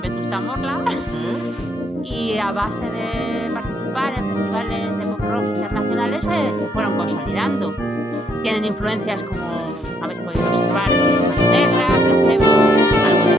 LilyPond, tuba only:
\new Staff \with { instrumentName = "Tuba" } { \clef bass \time 6/8 \key ees \major \tempo 4. = 116 bes,4. f,4. | bes,4. f,4. | ees,4. bes,,4. | ees,4. bes,,4. |
g,4. g,4. | aes,4. aes,4. | aes,4. aes,4. | g,4. bes,4. |
ees,4. bes,,4. | ees,4. bes,,4. | \key bes \major bes,,4. f,4. | bes,,4. f,4. |
d,4. a,,4. | }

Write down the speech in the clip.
Vetusta Morla. Y a base de participar en festivales de pop rock internacionales, pues, se fueron consolidando. Tienen influencias, como habéis podido observar, de Mano Negra, Placebo, algo de